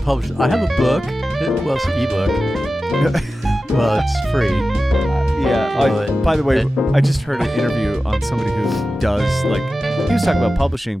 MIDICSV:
0, 0, Header, 1, 7, 480
1, 0, Start_track
1, 0, Tempo, 265604
1, 1404, Time_signature, 4, 2, 24, 8
1, 19420, End_track
2, 0, Start_track
2, 0, Title_t, "Soprano saxophone"
2, 0, Program_c, 0, 64
2, 967, Note_on_c, 0, 76, 89
2, 1214, Note_off_c, 0, 76, 0
2, 1263, Note_on_c, 0, 73, 97
2, 1472, Note_on_c, 0, 74, 106
2, 1499, Note_off_c, 0, 73, 0
2, 1726, Note_off_c, 0, 74, 0
2, 1760, Note_on_c, 0, 65, 63
2, 1944, Note_on_c, 0, 69, 85
2, 1971, Note_off_c, 0, 65, 0
2, 2201, Note_off_c, 0, 69, 0
2, 2213, Note_on_c, 0, 72, 94
2, 2437, Note_on_c, 0, 74, 107
2, 2464, Note_off_c, 0, 72, 0
2, 2688, Note_off_c, 0, 74, 0
2, 2709, Note_on_c, 0, 65, 61
2, 2894, Note_on_c, 0, 69, 75
2, 2921, Note_off_c, 0, 65, 0
2, 3156, Note_off_c, 0, 69, 0
2, 3172, Note_on_c, 0, 72, 100
2, 3391, Note_on_c, 0, 74, 98
2, 3418, Note_off_c, 0, 72, 0
2, 4119, Note_off_c, 0, 74, 0
2, 4130, Note_on_c, 0, 70, 94
2, 4348, Note_on_c, 0, 69, 84
2, 4376, Note_off_c, 0, 70, 0
2, 4609, Note_on_c, 0, 72, 88
2, 4636, Note_off_c, 0, 69, 0
2, 4806, Note_on_c, 0, 74, 88
2, 4833, Note_off_c, 0, 72, 0
2, 5071, Note_off_c, 0, 74, 0
2, 5101, Note_on_c, 0, 70, 86
2, 5256, Note_off_c, 0, 70, 0
2, 5306, Note_on_c, 0, 72, 93
2, 5459, Note_off_c, 0, 72, 0
2, 6238, Note_on_c, 0, 80, 94
2, 6487, Note_off_c, 0, 80, 0
2, 6548, Note_on_c, 0, 72, 58
2, 6748, Note_on_c, 0, 75, 81
2, 6775, Note_off_c, 0, 72, 0
2, 7022, Note_on_c, 0, 80, 116
2, 7049, Note_off_c, 0, 75, 0
2, 7210, Note_on_c, 0, 79, 98
2, 7237, Note_off_c, 0, 80, 0
2, 7471, Note_off_c, 0, 79, 0
2, 7492, Note_on_c, 0, 77, 93
2, 7679, Note_on_c, 0, 75, 86
2, 7706, Note_off_c, 0, 77, 0
2, 7945, Note_off_c, 0, 75, 0
2, 7965, Note_on_c, 0, 73, 93
2, 8166, Note_on_c, 0, 72, 85
2, 8193, Note_off_c, 0, 73, 0
2, 8322, Note_on_c, 0, 70, 80
2, 8349, Note_off_c, 0, 72, 0
2, 8486, Note_on_c, 0, 72, 88
2, 8513, Note_off_c, 0, 70, 0
2, 8652, Note_on_c, 0, 73, 99
2, 8679, Note_off_c, 0, 72, 0
2, 8911, Note_off_c, 0, 73, 0
2, 8926, Note_on_c, 0, 72, 89
2, 9125, Note_on_c, 0, 70, 84
2, 9152, Note_off_c, 0, 72, 0
2, 9851, Note_off_c, 0, 70, 0
2, 9862, Note_on_c, 0, 67, 96
2, 10930, Note_off_c, 0, 67, 0
2, 13246, Note_on_c, 0, 70, 71
2, 13445, Note_on_c, 0, 74, 77
2, 13472, Note_off_c, 0, 70, 0
2, 13700, Note_off_c, 0, 74, 0
2, 13711, Note_on_c, 0, 74, 80
2, 13877, Note_off_c, 0, 74, 0
2, 13913, Note_on_c, 0, 74, 79
2, 14342, Note_off_c, 0, 74, 0
2, 14680, Note_on_c, 0, 72, 74
2, 14758, Note_off_c, 0, 72, 0
2, 14858, Note_on_c, 0, 70, 87
2, 16218, Note_off_c, 0, 70, 0
2, 16623, Note_on_c, 0, 72, 93
2, 17575, Note_on_c, 0, 74, 88
2, 17602, Note_off_c, 0, 72, 0
2, 17745, Note_off_c, 0, 74, 0
2, 17767, Note_on_c, 0, 74, 90
2, 18193, Note_off_c, 0, 74, 0
2, 18243, Note_on_c, 0, 77, 96
2, 18492, Note_off_c, 0, 77, 0
2, 18543, Note_on_c, 0, 77, 97
2, 19145, Note_off_c, 0, 77, 0
2, 19420, End_track
3, 0, Start_track
3, 0, Title_t, "Grand piano"
3, 0, Program_c, 1, 0
3, 698, Note_on_c, 1, 52, 74
3, 711, Note_on_c, 1, 57, 69
3, 718, Note_on_c, 1, 62, 65
3, 722, Note_on_c, 1, 67, 68
3, 736, Note_on_c, 1, 74, 82
3, 889, Note_off_c, 1, 52, 0
3, 895, Note_off_c, 1, 57, 0
3, 898, Note_off_c, 1, 62, 0
3, 900, Note_off_c, 1, 67, 0
3, 907, Note_off_c, 1, 74, 0
3, 1395, Note_on_c, 1, 53, 67
3, 1412, Note_on_c, 1, 58, 59
3, 1416, Note_on_c, 1, 64, 63
3, 1420, Note_on_c, 1, 69, 56
3, 1429, Note_on_c, 1, 74, 71
3, 1658, Note_off_c, 1, 53, 0
3, 1667, Note_off_c, 1, 58, 0
3, 1669, Note_off_c, 1, 64, 0
3, 1671, Note_off_c, 1, 69, 0
3, 1676, Note_off_c, 1, 74, 0
3, 2651, Note_on_c, 1, 53, 83
3, 2664, Note_on_c, 1, 58, 76
3, 2665, Note_on_c, 1, 64, 71
3, 2671, Note_on_c, 1, 69, 73
3, 2677, Note_on_c, 1, 74, 88
3, 2824, Note_off_c, 1, 53, 0
3, 2831, Note_off_c, 1, 58, 0
3, 2832, Note_off_c, 1, 64, 0
3, 2834, Note_off_c, 1, 69, 0
3, 2837, Note_off_c, 1, 74, 0
3, 4089, Note_on_c, 1, 52, 68
3, 4094, Note_on_c, 1, 57, 58
3, 4103, Note_on_c, 1, 62, 59
3, 4106, Note_on_c, 1, 67, 57
3, 4119, Note_on_c, 1, 72, 74
3, 4723, Note_off_c, 1, 52, 0
3, 4725, Note_off_c, 1, 57, 0
3, 4730, Note_off_c, 1, 62, 0
3, 4731, Note_off_c, 1, 67, 0
3, 4738, Note_off_c, 1, 72, 0
3, 5257, Note_on_c, 1, 55, 65
3, 5265, Note_on_c, 1, 60, 65
3, 5279, Note_on_c, 1, 65, 65
3, 5282, Note_on_c, 1, 70, 65
3, 5286, Note_on_c, 1, 73, 76
3, 5507, Note_off_c, 1, 55, 0
3, 5512, Note_off_c, 1, 60, 0
3, 5519, Note_off_c, 1, 65, 0
3, 5520, Note_off_c, 1, 70, 0
3, 5522, Note_off_c, 1, 73, 0
3, 6672, Note_on_c, 1, 51, 66
3, 6681, Note_on_c, 1, 56, 61
3, 6689, Note_on_c, 1, 67, 61
3, 6693, Note_on_c, 1, 61, 59
3, 6711, Note_on_c, 1, 70, 72
3, 6934, Note_off_c, 1, 51, 0
3, 6939, Note_off_c, 1, 56, 0
3, 6942, Note_off_c, 1, 67, 0
3, 6945, Note_off_c, 1, 61, 0
3, 6954, Note_off_c, 1, 70, 0
3, 8872, Note_on_c, 1, 55, 75
3, 8872, Note_on_c, 1, 60, 67
3, 8884, Note_on_c, 1, 65, 66
3, 8893, Note_on_c, 1, 70, 69
3, 8896, Note_on_c, 1, 73, 77
3, 9051, Note_off_c, 1, 55, 0
3, 9051, Note_off_c, 1, 60, 0
3, 9056, Note_off_c, 1, 65, 0
3, 9061, Note_off_c, 1, 70, 0
3, 9062, Note_off_c, 1, 73, 0
3, 9820, Note_on_c, 1, 55, 71
3, 9827, Note_on_c, 1, 65, 65
3, 9833, Note_on_c, 1, 60, 69
3, 9844, Note_on_c, 1, 73, 86
3, 9846, Note_on_c, 1, 70, 68
3, 10004, Note_off_c, 1, 55, 0
3, 10007, Note_off_c, 1, 65, 0
3, 10010, Note_off_c, 1, 60, 0
3, 10016, Note_off_c, 1, 73, 0
3, 10017, Note_off_c, 1, 70, 0
3, 10511, Note_on_c, 1, 51, 56
3, 10518, Note_on_c, 1, 56, 56
3, 10523, Note_on_c, 1, 61, 52
3, 10537, Note_on_c, 1, 67, 52
3, 10547, Note_on_c, 1, 70, 64
3, 10771, Note_off_c, 1, 51, 0
3, 10774, Note_off_c, 1, 56, 0
3, 10776, Note_off_c, 1, 61, 0
3, 10784, Note_off_c, 1, 67, 0
3, 10788, Note_off_c, 1, 70, 0
3, 10970, Note_on_c, 1, 53, 67
3, 10982, Note_on_c, 1, 58, 59
3, 10982, Note_on_c, 1, 63, 55
3, 10988, Note_on_c, 1, 68, 55
3, 10998, Note_on_c, 1, 72, 70
3, 11240, Note_off_c, 1, 53, 0
3, 11246, Note_off_c, 1, 58, 0
3, 11246, Note_off_c, 1, 63, 0
3, 11249, Note_off_c, 1, 68, 0
3, 11254, Note_off_c, 1, 72, 0
3, 12224, Note_on_c, 1, 53, 73
3, 12232, Note_on_c, 1, 58, 74
3, 12250, Note_on_c, 1, 63, 71
3, 12250, Note_on_c, 1, 68, 75
3, 12252, Note_on_c, 1, 72, 87
3, 12405, Note_off_c, 1, 53, 0
3, 12409, Note_off_c, 1, 58, 0
3, 12418, Note_off_c, 1, 63, 0
3, 12418, Note_off_c, 1, 68, 0
3, 12419, Note_off_c, 1, 72, 0
3, 13678, Note_on_c, 1, 52, 62
3, 13679, Note_on_c, 1, 57, 54
3, 13686, Note_on_c, 1, 62, 60
3, 13686, Note_on_c, 1, 67, 58
3, 13701, Note_on_c, 1, 72, 66
3, 13853, Note_off_c, 1, 52, 0
3, 13854, Note_off_c, 1, 57, 0
3, 13857, Note_off_c, 1, 62, 0
3, 13857, Note_off_c, 1, 67, 0
3, 13865, Note_off_c, 1, 72, 0
3, 15609, Note_on_c, 1, 50, 61
3, 15609, Note_on_c, 1, 55, 55
3, 15621, Note_on_c, 1, 60, 56
3, 15627, Note_on_c, 1, 65, 58
3, 15633, Note_on_c, 1, 70, 72
3, 16243, Note_off_c, 1, 50, 0
3, 16243, Note_off_c, 1, 55, 0
3, 16249, Note_off_c, 1, 60, 0
3, 16252, Note_off_c, 1, 65, 0
3, 16255, Note_off_c, 1, 70, 0
3, 17053, Note_on_c, 1, 52, 62
3, 17062, Note_on_c, 1, 62, 63
3, 17064, Note_on_c, 1, 57, 65
3, 17080, Note_on_c, 1, 67, 61
3, 17083, Note_on_c, 1, 72, 73
3, 17224, Note_off_c, 1, 52, 0
3, 17229, Note_off_c, 1, 62, 0
3, 17230, Note_off_c, 1, 57, 0
3, 17238, Note_off_c, 1, 67, 0
3, 17240, Note_off_c, 1, 72, 0
3, 18023, Note_on_c, 1, 52, 61
3, 18033, Note_on_c, 1, 57, 56
3, 18039, Note_on_c, 1, 62, 56
3, 18042, Note_on_c, 1, 67, 53
3, 18055, Note_on_c, 1, 72, 67
3, 18190, Note_off_c, 1, 52, 0
3, 18195, Note_off_c, 1, 57, 0
3, 18199, Note_off_c, 1, 62, 0
3, 18200, Note_off_c, 1, 67, 0
3, 18206, Note_off_c, 1, 72, 0
3, 18675, Note_on_c, 1, 52, 50
3, 18686, Note_on_c, 1, 57, 43
3, 18692, Note_on_c, 1, 62, 45
3, 18707, Note_on_c, 1, 67, 45
3, 18711, Note_on_c, 1, 72, 58
3, 18939, Note_off_c, 1, 52, 0
3, 18944, Note_off_c, 1, 57, 0
3, 18947, Note_off_c, 1, 62, 0
3, 18954, Note_off_c, 1, 67, 0
3, 18956, Note_off_c, 1, 72, 0
3, 19420, End_track
4, 0, Start_track
4, 0, Title_t, "Bass clarinet"
4, 0, Program_c, 2, 71
4, 13223, Note_on_c, 2, 46, 54
4, 13409, Note_on_c, 2, 50, 66
4, 13436, Note_off_c, 2, 46, 0
4, 13682, Note_off_c, 2, 50, 0
4, 13693, Note_on_c, 2, 50, 62
4, 13867, Note_off_c, 2, 50, 0
4, 13887, Note_on_c, 2, 50, 66
4, 14328, Note_off_c, 2, 50, 0
4, 14663, Note_on_c, 2, 48, 58
4, 14746, Note_off_c, 2, 48, 0
4, 14853, Note_on_c, 2, 46, 75
4, 16216, Note_off_c, 2, 46, 0
4, 16578, Note_on_c, 2, 48, 81
4, 17536, Note_on_c, 2, 50, 70
4, 17563, Note_off_c, 2, 48, 0
4, 17726, Note_off_c, 2, 50, 0
4, 17738, Note_on_c, 2, 50, 74
4, 18178, Note_off_c, 2, 50, 0
4, 18213, Note_on_c, 2, 53, 75
4, 18476, Note_off_c, 2, 53, 0
4, 18493, Note_on_c, 2, 53, 73
4, 19118, Note_off_c, 2, 53, 0
4, 19420, End_track
5, 0, Start_track
5, 0, Title_t, "Upright bass"
5, 0, Program_c, 3, 32
5, 0, Note_on_c, 3, 33, 78
5, 407, Note_off_c, 3, 33, 0
5, 418, Note_on_c, 3, 29, 87
5, 896, Note_off_c, 3, 29, 0
5, 910, Note_on_c, 3, 41, 89
5, 1371, Note_off_c, 3, 41, 0
5, 1382, Note_on_c, 3, 34, 87
5, 1858, Note_off_c, 3, 34, 0
5, 1873, Note_on_c, 3, 36, 86
5, 2338, Note_off_c, 3, 36, 0
5, 2349, Note_on_c, 3, 38, 88
5, 2822, Note_off_c, 3, 38, 0
5, 2837, Note_on_c, 3, 40, 86
5, 3107, Note_off_c, 3, 40, 0
5, 3313, Note_on_c, 3, 41, 86
5, 3775, Note_off_c, 3, 41, 0
5, 3786, Note_on_c, 3, 43, 88
5, 4260, Note_off_c, 3, 43, 0
5, 4267, Note_on_c, 3, 45, 78
5, 4436, Note_on_c, 3, 41, 49
5, 4463, Note_off_c, 3, 45, 0
5, 4588, Note_off_c, 3, 41, 0
5, 4599, Note_on_c, 3, 38, 67
5, 4749, Note_off_c, 3, 38, 0
5, 4762, Note_on_c, 3, 41, 88
5, 5222, Note_off_c, 3, 41, 0
5, 5232, Note_on_c, 3, 37, 84
5, 5702, Note_off_c, 3, 37, 0
5, 5721, Note_on_c, 3, 34, 83
5, 6186, Note_off_c, 3, 34, 0
5, 6206, Note_on_c, 3, 32, 93
5, 6470, Note_off_c, 3, 32, 0
5, 6680, Note_on_c, 3, 36, 93
5, 6947, Note_off_c, 3, 36, 0
5, 7176, Note_on_c, 3, 37, 82
5, 7632, Note_off_c, 3, 37, 0
5, 7659, Note_on_c, 3, 34, 85
5, 8104, Note_off_c, 3, 34, 0
5, 8115, Note_on_c, 3, 32, 90
5, 8563, Note_off_c, 3, 32, 0
5, 8574, Note_on_c, 3, 36, 88
5, 9050, Note_off_c, 3, 36, 0
5, 9072, Note_on_c, 3, 37, 90
5, 9522, Note_off_c, 3, 37, 0
5, 9533, Note_on_c, 3, 39, 91
5, 10008, Note_off_c, 3, 39, 0
5, 10021, Note_on_c, 3, 41, 86
5, 10492, Note_off_c, 3, 41, 0
5, 10504, Note_on_c, 3, 43, 94
5, 10776, Note_off_c, 3, 43, 0
5, 10989, Note_on_c, 3, 44, 92
5, 11456, Note_off_c, 3, 44, 0
5, 11464, Note_on_c, 3, 46, 90
5, 11918, Note_off_c, 3, 46, 0
5, 11928, Note_on_c, 3, 48, 95
5, 12406, Note_off_c, 3, 48, 0
5, 12417, Note_on_c, 3, 49, 96
5, 12891, Note_off_c, 3, 49, 0
5, 12918, Note_on_c, 3, 46, 74
5, 13377, Note_off_c, 3, 46, 0
5, 13388, Note_on_c, 3, 38, 75
5, 13658, Note_off_c, 3, 38, 0
5, 13880, Note_on_c, 3, 34, 77
5, 14145, Note_off_c, 3, 34, 0
5, 14364, Note_on_c, 3, 36, 82
5, 14827, Note_off_c, 3, 36, 0
5, 14847, Note_on_c, 3, 38, 72
5, 15309, Note_off_c, 3, 38, 0
5, 15332, Note_on_c, 3, 41, 80
5, 15782, Note_off_c, 3, 41, 0
5, 15793, Note_on_c, 3, 40, 87
5, 16262, Note_off_c, 3, 40, 0
5, 16281, Note_on_c, 3, 38, 76
5, 16742, Note_off_c, 3, 38, 0
5, 16753, Note_on_c, 3, 41, 81
5, 17223, Note_off_c, 3, 41, 0
5, 17244, Note_on_c, 3, 46, 83
5, 17709, Note_off_c, 3, 46, 0
5, 17723, Note_on_c, 3, 45, 77
5, 18179, Note_off_c, 3, 45, 0
5, 18190, Note_on_c, 3, 43, 83
5, 18658, Note_off_c, 3, 43, 0
5, 18668, Note_on_c, 3, 41, 78
5, 19142, Note_off_c, 3, 41, 0
5, 19159, Note_on_c, 3, 40, 80
5, 19420, Note_off_c, 3, 40, 0
5, 19420, End_track
6, 0, Start_track
6, 0, Title_t, "Muted upright bass strokes"
6, 3126, Note_on_c, 9, 29, 38
6, 3307, Note_off_c, 9, 29, 0
6, 6502, Note_on_c, 9, 29, 40
6, 6683, Note_off_c, 9, 29, 0
6, 6983, Note_on_c, 9, 29, 42
6, 7163, Note_off_c, 9, 29, 0
6, 10799, Note_on_c, 9, 29, 42
6, 10980, Note_off_c, 9, 29, 0
6, 13689, Note_on_c, 9, 29, 35
6, 13870, Note_off_c, 9, 29, 0
6, 14172, Note_on_c, 9, 29, 40
6, 14353, Note_off_c, 9, 29, 0
6, 19420, End_track
7, 0, Start_track
7, 0, Title_t, "Drums"
7, 226, Note_on_c, 9, 51, 49
7, 406, Note_off_c, 9, 51, 0
7, 423, Note_on_c, 9, 51, 59
7, 604, Note_off_c, 9, 51, 0
7, 911, Note_on_c, 9, 44, 58
7, 911, Note_on_c, 9, 51, 69
7, 1092, Note_off_c, 9, 44, 0
7, 1092, Note_off_c, 9, 51, 0
7, 1202, Note_on_c, 9, 51, 50
7, 1204, Note_on_c, 9, 36, 64
7, 1383, Note_off_c, 9, 51, 0
7, 1385, Note_off_c, 9, 36, 0
7, 1392, Note_on_c, 9, 51, 60
7, 1572, Note_off_c, 9, 51, 0
7, 1864, Note_on_c, 9, 44, 59
7, 1864, Note_on_c, 9, 51, 71
7, 2045, Note_off_c, 9, 44, 0
7, 2045, Note_off_c, 9, 51, 0
7, 2152, Note_on_c, 9, 51, 45
7, 2333, Note_off_c, 9, 51, 0
7, 2354, Note_on_c, 9, 51, 61
7, 2534, Note_off_c, 9, 51, 0
7, 2832, Note_on_c, 9, 44, 54
7, 2832, Note_on_c, 9, 51, 75
7, 3012, Note_off_c, 9, 44, 0
7, 3012, Note_off_c, 9, 51, 0
7, 3311, Note_on_c, 9, 51, 68
7, 3492, Note_off_c, 9, 51, 0
7, 3794, Note_on_c, 9, 44, 50
7, 3794, Note_on_c, 9, 51, 73
7, 3975, Note_off_c, 9, 44, 0
7, 3975, Note_off_c, 9, 51, 0
7, 4084, Note_on_c, 9, 51, 48
7, 4088, Note_on_c, 9, 36, 64
7, 4264, Note_off_c, 9, 51, 0
7, 4268, Note_off_c, 9, 36, 0
7, 4275, Note_on_c, 9, 51, 62
7, 4450, Note_on_c, 9, 38, 32
7, 4456, Note_off_c, 9, 51, 0
7, 4605, Note_off_c, 9, 38, 0
7, 4605, Note_on_c, 9, 38, 49
7, 4756, Note_on_c, 9, 44, 54
7, 4756, Note_on_c, 9, 51, 69
7, 4785, Note_off_c, 9, 38, 0
7, 4937, Note_off_c, 9, 44, 0
7, 4937, Note_off_c, 9, 51, 0
7, 5042, Note_on_c, 9, 51, 47
7, 5223, Note_off_c, 9, 51, 0
7, 5232, Note_on_c, 9, 51, 67
7, 5413, Note_off_c, 9, 51, 0
7, 5526, Note_on_c, 9, 38, 43
7, 5701, Note_on_c, 9, 44, 50
7, 5701, Note_on_c, 9, 51, 77
7, 5706, Note_off_c, 9, 38, 0
7, 5881, Note_off_c, 9, 44, 0
7, 5881, Note_off_c, 9, 51, 0
7, 5985, Note_on_c, 9, 51, 50
7, 6166, Note_off_c, 9, 51, 0
7, 6180, Note_on_c, 9, 51, 61
7, 6361, Note_off_c, 9, 51, 0
7, 6657, Note_on_c, 9, 44, 54
7, 6657, Note_on_c, 9, 51, 74
7, 6838, Note_off_c, 9, 44, 0
7, 6838, Note_off_c, 9, 51, 0
7, 7135, Note_on_c, 9, 51, 70
7, 7316, Note_off_c, 9, 51, 0
7, 7621, Note_on_c, 9, 44, 64
7, 7621, Note_on_c, 9, 51, 75
7, 7802, Note_off_c, 9, 44, 0
7, 7802, Note_off_c, 9, 51, 0
7, 8098, Note_on_c, 9, 51, 62
7, 8279, Note_off_c, 9, 51, 0
7, 8579, Note_on_c, 9, 44, 55
7, 8579, Note_on_c, 9, 51, 77
7, 8588, Note_on_c, 9, 38, 39
7, 8760, Note_off_c, 9, 44, 0
7, 8760, Note_off_c, 9, 51, 0
7, 8769, Note_off_c, 9, 38, 0
7, 8869, Note_on_c, 9, 51, 51
7, 8874, Note_on_c, 9, 36, 62
7, 9050, Note_off_c, 9, 51, 0
7, 9055, Note_off_c, 9, 36, 0
7, 9055, Note_on_c, 9, 51, 68
7, 9236, Note_off_c, 9, 51, 0
7, 9536, Note_on_c, 9, 44, 54
7, 9536, Note_on_c, 9, 51, 73
7, 9716, Note_off_c, 9, 44, 0
7, 9716, Note_off_c, 9, 51, 0
7, 9827, Note_on_c, 9, 36, 49
7, 10008, Note_off_c, 9, 36, 0
7, 10014, Note_on_c, 9, 51, 64
7, 10195, Note_off_c, 9, 51, 0
7, 10304, Note_on_c, 9, 51, 51
7, 10485, Note_off_c, 9, 51, 0
7, 10499, Note_on_c, 9, 44, 65
7, 10499, Note_on_c, 9, 51, 83
7, 10680, Note_off_c, 9, 44, 0
7, 10680, Note_off_c, 9, 51, 0
7, 10787, Note_on_c, 9, 51, 53
7, 10968, Note_off_c, 9, 51, 0
7, 10975, Note_on_c, 9, 51, 73
7, 11155, Note_off_c, 9, 51, 0
7, 11267, Note_on_c, 9, 36, 58
7, 11448, Note_off_c, 9, 36, 0
7, 11452, Note_on_c, 9, 44, 58
7, 11452, Note_on_c, 9, 51, 74
7, 11461, Note_on_c, 9, 38, 37
7, 11633, Note_off_c, 9, 44, 0
7, 11633, Note_off_c, 9, 51, 0
7, 11642, Note_off_c, 9, 38, 0
7, 11750, Note_on_c, 9, 36, 62
7, 11931, Note_off_c, 9, 36, 0
7, 11943, Note_on_c, 9, 51, 66
7, 12124, Note_off_c, 9, 51, 0
7, 12428, Note_on_c, 9, 44, 56
7, 12608, Note_off_c, 9, 44, 0
7, 12724, Note_on_c, 9, 38, 76
7, 12904, Note_off_c, 9, 38, 0
7, 12914, Note_on_c, 9, 36, 66
7, 12920, Note_on_c, 9, 49, 63
7, 13095, Note_off_c, 9, 36, 0
7, 13101, Note_off_c, 9, 49, 0
7, 13389, Note_on_c, 9, 44, 48
7, 13389, Note_on_c, 9, 51, 65
7, 13570, Note_off_c, 9, 44, 0
7, 13570, Note_off_c, 9, 51, 0
7, 13694, Note_on_c, 9, 38, 41
7, 13874, Note_off_c, 9, 38, 0
7, 13884, Note_on_c, 9, 51, 54
7, 14065, Note_off_c, 9, 51, 0
7, 14169, Note_on_c, 9, 36, 54
7, 14349, Note_on_c, 9, 44, 62
7, 14349, Note_on_c, 9, 51, 64
7, 14350, Note_off_c, 9, 36, 0
7, 14530, Note_off_c, 9, 44, 0
7, 14530, Note_off_c, 9, 51, 0
7, 14636, Note_on_c, 9, 51, 45
7, 14817, Note_off_c, 9, 51, 0
7, 14832, Note_on_c, 9, 51, 58
7, 15013, Note_off_c, 9, 51, 0
7, 15131, Note_on_c, 9, 38, 45
7, 15311, Note_off_c, 9, 38, 0
7, 15314, Note_on_c, 9, 44, 58
7, 15314, Note_on_c, 9, 51, 63
7, 15495, Note_off_c, 9, 44, 0
7, 15495, Note_off_c, 9, 51, 0
7, 15608, Note_on_c, 9, 51, 43
7, 15789, Note_off_c, 9, 51, 0
7, 15795, Note_on_c, 9, 51, 56
7, 15976, Note_off_c, 9, 51, 0
7, 16279, Note_on_c, 9, 44, 62
7, 16279, Note_on_c, 9, 51, 65
7, 16460, Note_off_c, 9, 44, 0
7, 16460, Note_off_c, 9, 51, 0
7, 16568, Note_on_c, 9, 51, 43
7, 16577, Note_on_c, 9, 38, 50
7, 16749, Note_off_c, 9, 51, 0
7, 16756, Note_on_c, 9, 51, 55
7, 16758, Note_off_c, 9, 38, 0
7, 16937, Note_off_c, 9, 51, 0
7, 17245, Note_on_c, 9, 44, 54
7, 17245, Note_on_c, 9, 51, 61
7, 17426, Note_off_c, 9, 44, 0
7, 17426, Note_off_c, 9, 51, 0
7, 17529, Note_on_c, 9, 51, 44
7, 17710, Note_off_c, 9, 51, 0
7, 17721, Note_on_c, 9, 51, 57
7, 17891, Note_on_c, 9, 38, 29
7, 17902, Note_off_c, 9, 51, 0
7, 18046, Note_off_c, 9, 38, 0
7, 18046, Note_on_c, 9, 38, 39
7, 18194, Note_on_c, 9, 44, 60
7, 18194, Note_on_c, 9, 51, 69
7, 18227, Note_off_c, 9, 38, 0
7, 18375, Note_off_c, 9, 44, 0
7, 18375, Note_off_c, 9, 51, 0
7, 18478, Note_on_c, 9, 51, 67
7, 18487, Note_on_c, 9, 38, 75
7, 18659, Note_off_c, 9, 51, 0
7, 18668, Note_off_c, 9, 38, 0
7, 19145, Note_on_c, 9, 44, 47
7, 19145, Note_on_c, 9, 51, 58
7, 19326, Note_off_c, 9, 44, 0
7, 19326, Note_off_c, 9, 51, 0
7, 19420, End_track
0, 0, End_of_file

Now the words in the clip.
publish. I have a book. It, well, it's an ebook. well, it's free. Uh, yeah. Well, I, it- by the way, it- I just heard an interview on somebody who does like he was talking about publishing,